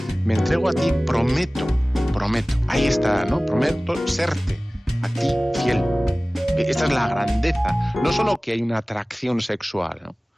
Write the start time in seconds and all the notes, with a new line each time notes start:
0.09 F#2, hi-hat pedal, ride
0.35 D#3 G#3 B3 C#4 F#4 G#4 B4, ride
0.49 F2
0.76 C#3 F#3 B3 C#4 F4 C#5, snare
0.89 D#2 F#4, ride
0.93 B3 G#4 B4
1.28 C#2, hi-hat pedal, ride
1.55 D#3 G#3 C#4 F#4, snare, ride
1.68 B1, ride
1.95 D#3 G#3 C#4 F#4, snare
2.08 G#1, ride
2.35 snare
2.48 A#1, hi-hat pedal, ride
2.61 G#1
2.73 F#1 A#2 F3 D#4 G#4 D#5, snare, ride
2.78 D#4 B4
2.88 B1
3.15 F4 F5, muted upright bass stroke
3.28 D#2 D#4 G#4 D#5, ride
3.32 B4
3.54 D#3 G#3 C#4 F#4
3.68 F2, hi-hat pedal, ride
3.95 F#3 B3 F4 A#4, muted upright bass stroke, snare, ride
4.08 F#2, hi-hat pedal, ride
4.22 snare
4.35 snare, ride
4.47 G#2, ride
4.74 muted upright bass stroke
4.87 A#2, hi-hat pedal, ride
5.03 snare
5.15 F4 A#4 C#5 F5, snare, ride
5.28 C#2, ride
5.54 C#3 F#3 B3 D#4 F#4 F#5, muted upright bass stroke, snare, ride
5.68 A#1 F5, ride
5.72 F4 A#4 C#5
6.07 F2, ride
6.35 C#5, snare
6.48 D#2, hi-hat pedal, ride
6.75 A#3 D#4 F4 F#4 F5, ride
6.87 C#2, ride
7.16 F5
7.28 B1, snare, hi-hat pedal, ride
7.55 G#5, kick, ride
7.68 A#1, ride
7.94 F#3 B3 F4 G#4 G#5, muted upright bass stroke
8.07 C#2, ride